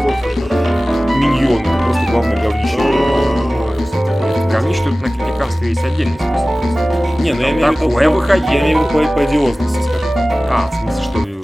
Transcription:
Already playing: B1 F#5
0.08 G5, high bongo, high conga, high timbale, long guiro
0.23 B4, high bongo, high conga, high timbale, claves
0.37 high bongo, high conga, low timbale, short guiro
0.50 E2 A3 C#4 D4 F4, high bongo, high conga, high timbale, short guiro
0.64 G#3 B3 D4 F4, high bongo, high conga, high timbale, long guiro, claves
0.79 B1, high conga, high timbale
0.87 G#3 B3 D4 E4
0.93 A1, high bongo, low bongo, high conga, low timbale, short guiro
1.08 B5, high bongo, high conga, high timbale, short guiro
1.22 G3 B3 C4 E4 C6, high bongo, high conga, high timbale, long guiro, claves
1.36 E5, high bongo, high timbale
1.50 G5, high bongo, high conga, high timbale, low timbale, short guiro
1.65 E2 G3 B3 C4 E4 B5, high bongo, low conga, high timbale, short guiro, claves
1.72 G3 B3 C4 D4
1.79 C6, high bongo, high conga, low conga, long guiro
1.93 A5, high conga, high timbale
2.06 D2 G3 B3 C4 E4 G5, high bongo, low bongo, high conga, high timbale, low timbale, short guiro, claves
2.21 E5, high bongo, high conga, short guiro
2.35 F5, high bongo, high conga, high timbale, long guiro
2.50 F#5, high bongo, high conga, high timbale, claves
2.64 G5, high bongo, high conga, low timbale, short guiro
2.78 G1 F3 G3 C4 E4 A5, high bongo, high conga, high timbale, short guiro
2.88 B5, high bongo, high conga
2.93 F3 A3 B3 D4, high timbale, long guiro, claves
2.98 high bongo
3.06 B1, high conga, high timbale
3.14 F3 A3 B3 D4, low bongo
3.21 C2, high conga, short guiro
3.35 high conga, low timbale, short guiro
3.45 low bongo
3.49 A3 D4 E4, cowbell, high conga, low agogo, long guiro, claves
3.65 high conga
3.78 cowbell, high conga, low timbale, low agogo, short guiro
3.92 G2 C4 G4 A4 C5, low conga, low agogo, short guiro, claves
4.07 D4 G4 A4 D5, cowbell, high conga, long guiro
4.20 E4 A4 C5 E5, high conga, low agogo
4.34 F#2, cowbell, high conga, low timbale, low agogo, short guiro, claves
4.49 C4 F#4 A4 C5, short guiro
4.63 A3 C4 E4, cowbell, high conga, low agogo, long guiro
4.78 high conga, low agogo, claves
4.91 cowbell, high conga, low timbale, short guiro
5.05 B1, high conga, low agogo, short guiro
5.19 G3 A3 D#4, cowbell, high conga, low agogo, long guiro, claves
5.35 high conga
5.48 E2, cowbell, high conga, low timbale, low agogo, short guiro
5.62 high conga, short guiro
5.77 cowbell, low agogo, long guiro, claves
5.91 high conga
6.05 cowbell, high conga, low timbale, low agogo, short guiro
6.19 B1 G3 B3 D4 F4 F5, low conga, low agogo, short guiro, claves
6.29 F#5
6.34 G4 D5 E5 G5, cowbell, high conga, low conga, long guiro
6.47 A4 A5, high conga, low agogo
6.62 D2, cowbell, high conga, low timbale, low agogo, short guiro, claves
6.76 F4 C5 D5 F5, short guiro
6.90 F3 G3 C4 E4, cowbell, high conga, low agogo, long guiro
7.04 high conga, low agogo, claves
7.18 cowbell, high conga, low timbale, short guiro
7.32 G1, high conga, low agogo, short guiro
7.47 F3 A3 B3 E4, cowbell, high conga, low agogo, long guiro, claves
7.62 high conga
7.75 C2, cowbell, high conga, low timbale, low agogo, short guiro
7.90 high conga, short guiro
8.03 E3 B3 D4, cowbell, low agogo, long guiro, claves
8.19 high conga
8.32 cowbell, high conga, low timbale, low agogo, short guiro
8.43 C2 F#5, low agogo, short guiro, claves
8.47 G4 D5 E5 G5, low conga
8.61 A4 A5, cowbell, high conga, low conga, long guiro
8.75 B4 E5 G5 B5, high conga, low agogo
8.89 G1, cowbell, high conga, low timbale, low agogo, short guiro, claves
9.03 G4 B4 D5 G5, short guiro
9.17 cowbell, high conga, low agogo, long guiro
9.31 high conga, low agogo, claves
9.46 cowbell, high conga, low timbale, short guiro
9.59 D2 F3 G#3 B3, high conga, low agogo, short guiro
9.73 cowbell, high conga, low agogo, long guiro, claves
9.87 B4, high conga
10.01 C2 D5, cowbell, high conga, low timbale, low agogo, short guiro
10.16 F5, high conga, short guiro
10.30 E3 A3 D4 E5, cowbell, high conga, low agogo, long guiro, claves
10.44 high conga
10.57 cowbell, high conga, low timbale, low agogo, short guiro
10.72 A1, low conga, low agogo, short guiro, claves
10.86 G3 B3 C#4, cowbell, high conga, low conga, long guiro
11.01 high conga, low agogo
11.15 D2, cowbell, high conga, low timbale, low agogo, short guiro, claves

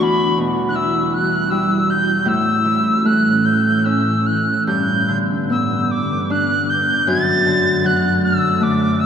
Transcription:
Already playing: A3 D4 F#4
0.01 E2 G3 E4 B5
0.38 B2
0.68 F#6
0.74 E3 E6
1.13 F#6
1.50 G3 E6
1.90 G6
2.25 A2 E3 C#4 E6
2.65 E3
3.05 A3 F#6
3.45 G6
3.85 C#4 E6
4.26 F#6
4.65 G2 D3 B3 G6
5.08 D3
5.50 B3 E6
5.91 D6
6.30 D4 F#6
6.69 G6
7.06 F#2 A3 A6
7.46 D3
7.84 F#3 F#6
8.24 E6
8.61 A3 D6
8.99 E6

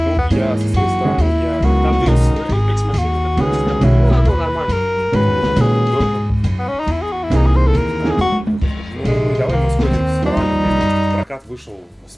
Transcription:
Already playing: E2 E4
0.17 B3, kick
0.30 G#2 E3 A#3 D#4 G#4 C#5, hi-hat pedal, ride
0.60 ride
0.73 F#2 F#4, ride
1.04 D#3 G#3 C#4 F#4 G#4
1.17 D#2 E4, hi-hat pedal, ride
1.61 C#2 C#3 F#3 B3 E4 A#4, ride
1.65 F#4
1.92 snare
2.05 B1 D#3 G#3 C#4 D#4 F#4 A#4, hi-hat pedal, ride
2.36 ride
2.49 G#1, ride
2.53 G#4
2.93 D#2, hi-hat pedal, ride
2.98 F#4
3.37 C#2 D#3 G#3 C#4 F#4 G#4 B4, ride
3.52 snare
3.66 snare
3.81 B1 D#3 G#3 C#4 E4 F#4 C#5, hi-hat pedal, ride
4.11 snare
4.24 D#2, ride
4.29 B4
4.68 F#2, hi-hat pedal, ride
4.72 A#4
5.12 G#2 D#3 G#3 C#4 F#4 B4, ride
5.27 E2
5.42 C#2, snare
5.56 A#2 D#3 G#3 C#4 F#4 B4, hi-hat pedal, ride
5.61 G#4
5.87 ride
5.99 G#2, snare, ride
6.30 kick
6.44 F#2, hi-hat pedal, ride
6.59 B3
6.68 C#4
6.73 muted upright bass stroke
6.80 D#4
6.86 E2, ride
6.91 E4
7.02 G#4
7.12 F#4
7.23 E4
7.30 C2 E3 A#3 C4 D#4 G#4, hi-hat pedal, ride
7.36 D#4
7.46 G#4
7.56 C5
7.67 A4
7.73 D#2, ride
7.77 A#4
8.04 E3 A#3 C4 D#4 G#4, snare
8.10 G#4
8.17 E2 F#4, hi-hat pedal, high tom
8.32 high tom
8.47 high tom
8.61 F2, kick, crash
9.04 A#1 C3 G#3, hi-hat pedal, ride
9.35 ride
9.48 C2 D#3, ride
9.53 A#3
9.79 D#3, snare, ride
9.83 C4
9.92 D#2, hi-hat pedal
10.22 F3 G3 A#3 D#4 G4 C5, ride
10.36 F2, ride
10.51 D#2
10.66 C2
10.80 F#2, hi-hat pedal, ride
11.10 ride

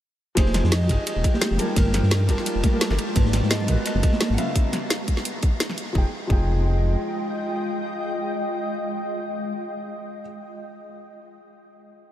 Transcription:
0.35 F1 F3 G#3 D#4 G4 G#4 C5 G5, kick, closed hi-hat, ride, high conga
0.46 snare
0.54 snare, closed hi-hat, ride
0.64 F2, snare
0.72 D#5, snare, closed hi-hat, ride
0.82 snare, high bongo
0.88 F1 F3 D#4 G4 G#4, kick, closed hi-hat, ride
1.07 D#5, closed hi-hat, ride
1.16 D#1
1.24 kick, closed hi-hat, ride
1.34 G4, snare, high conga
1.41 snare, closed hi-hat, ride
1.51 F1, snare, high conga
1.57 G3 F4 G#4 A#4 A5, closed hi-hat, ride, high bongo
1.76 G1 G3 A#3 F4 A#4 A5, kick, closed hi-hat, ride, high conga
1.94 A#4, snare, closed hi-hat, ride
2.03 G2, snare
2.11 snare, closed hi-hat, ride
2.20 high bongo
2.27 G1 G3 F4 A#4 A5, kick, snare, closed hi-hat, ride
2.38 snare
2.46 closed hi-hat, ride
2.55 F1
2.63 kick, closed hi-hat, ride, high conga
2.72 G3 F4 A4 A#4
2.81 snare, closed hi-hat, ride
2.89 G1 G3 F4 A4 A#4, snare
2.99 closed hi-hat, ride
3.16 G#1 G#3 B3 F#4 B4 A#5, kick, closed hi-hat, ride, high conga
3.25 snare
3.33 snare, closed hi-hat, ride
3.43 G#2, snare
3.51 D#5, snare, closed hi-hat, ride
3.60 snare, high bongo
3.67 G#1 G#3 F#4 A#4 B4, kick, closed hi-hat, ride
3.86 D#5, closed hi-hat, ride
3.95 F#1
4.03 kick, closed hi-hat, ride
4.13 snare, high conga
4.21 snare, closed hi-hat, ride
4.30 G#1, snare, high conga
4.34 C#3 B3 F#5, closed hi-hat, ride
4.38 E4 E5 F5, high bongo
4.56 kick, closed hi-hat
4.73 snare, closed hi-hat
4.90 snare, closed hi-hat
5.08 kick, closed hi-hat
5.17 snare
5.25 closed hi-hat
5.43 kick, closed hi-hat
5.60 snare, closed hi-hat
5.70 snare
5.78 closed hi-hat
5.93 F1 F3 G#3 D#4 F4 G#4 D#5 G5, kick
5.98 G5
6.27 F1 F3 D#4 G#4, kick
6.32 G5

